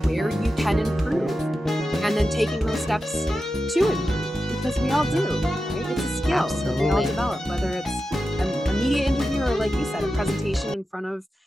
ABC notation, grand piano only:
X:1
M:4/4
L:1/16
Q:"Swing 16ths" 1/4=111
K:D#m
V:1 name="Grand piano"
z [D,F,A,CE]3 z [D,F,A,CD]3 z [D,F,A,CE]3 z [D,F,A,CF]3 | [D,G,A,CE]2 z [D,G,A,CD]6- [D,G,A,CD] z2 [D,G,A,CE]2 [D,F,G,B,F]2- | [D,F,G,B,F]2 z [D,G,A,B,F]4 z [D,G,A,B,e]2 z [D,G,A,B,G]3 [D,G,B,CF]2- | [D,G,B,CF]2 z [D,E,G,B,C]6- [D,E,G,B,C] z2 [D,G,B,CF]2 z [D,G,B,CD]- |
[D,G,B,CD]2 z [D,G,B,CF]4 z [D,G,B,CF]2 z [D,G,B,CD]3 z [D,G,B,CF] |]